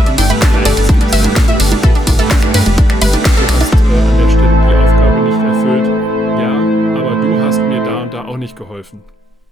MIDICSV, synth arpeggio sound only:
0, 0, Header, 1, 2, 480
1, 0, Start_track
1, 0, Key_signature, 0, "minor"
1, 0, Tempo, 472441
1, 1864, Time_signature, 4, 2, 24, 8
1, 9661, End_track
2, 0, Start_track
2, 0, Title_t, "Synth arpeggio sound"
2, 0, Program_c, 0, 84
2, 65, Note_on_c, 0, 62, 67
2, 142, Note_off_c, 0, 62, 0
2, 185, Note_on_c, 0, 62, 67
2, 262, Note_off_c, 0, 62, 0
2, 306, Note_on_c, 0, 71, 97
2, 382, Note_off_c, 0, 71, 0
2, 424, Note_on_c, 0, 62, 62
2, 502, Note_off_c, 0, 62, 0
2, 545, Note_on_c, 0, 62, 66
2, 622, Note_off_c, 0, 62, 0
2, 665, Note_on_c, 0, 74, 100
2, 742, Note_off_c, 0, 74, 0
2, 785, Note_on_c, 0, 62, 64
2, 862, Note_off_c, 0, 62, 0
2, 905, Note_on_c, 0, 62, 66
2, 982, Note_off_c, 0, 62, 0
2, 1025, Note_on_c, 0, 62, 65
2, 1102, Note_off_c, 0, 62, 0
2, 1144, Note_on_c, 0, 76, 99
2, 1222, Note_off_c, 0, 76, 0
2, 1265, Note_on_c, 0, 62, 68
2, 1342, Note_off_c, 0, 62, 0
2, 1384, Note_on_c, 0, 62, 68
2, 1462, Note_off_c, 0, 62, 0
2, 1505, Note_on_c, 0, 76, 96
2, 1582, Note_off_c, 0, 76, 0
2, 1624, Note_on_c, 0, 62, 66
2, 1702, Note_off_c, 0, 62, 0
2, 1745, Note_on_c, 0, 62, 67
2, 1822, Note_off_c, 0, 62, 0
2, 1864, Note_on_c, 0, 69, 102
2, 1942, Note_off_c, 0, 69, 0
2, 1985, Note_on_c, 0, 62, 66
2, 2062, Note_off_c, 0, 62, 0
2, 2104, Note_on_c, 0, 62, 64
2, 2182, Note_off_c, 0, 62, 0
2, 2225, Note_on_c, 0, 69, 93
2, 2302, Note_off_c, 0, 69, 0
2, 2344, Note_on_c, 0, 62, 64
2, 2422, Note_off_c, 0, 62, 0
2, 2465, Note_on_c, 0, 62, 67
2, 2542, Note_off_c, 0, 62, 0
2, 2584, Note_on_c, 0, 71, 95
2, 2662, Note_off_c, 0, 71, 0
2, 2705, Note_on_c, 0, 62, 60
2, 2782, Note_off_c, 0, 62, 0
2, 2824, Note_on_c, 0, 62, 67
2, 2902, Note_off_c, 0, 62, 0
2, 2945, Note_on_c, 0, 62, 64
2, 3022, Note_off_c, 0, 62, 0
2, 3065, Note_on_c, 0, 71, 99
2, 3142, Note_off_c, 0, 71, 0
2, 3186, Note_on_c, 0, 62, 68
2, 3262, Note_off_c, 0, 62, 0
2, 3304, Note_on_c, 0, 62, 66
2, 3382, Note_off_c, 0, 62, 0
2, 3426, Note_on_c, 0, 69, 93
2, 3502, Note_off_c, 0, 69, 0
2, 3545, Note_on_c, 0, 62, 67
2, 3623, Note_off_c, 0, 62, 0
2, 3666, Note_on_c, 0, 62, 65
2, 3742, Note_off_c, 0, 62, 0
2, 3785, Note_on_c, 0, 69, 96
2, 8068, Note_off_c, 0, 69, 0
2, 9661, End_track
0, 0, End_of_file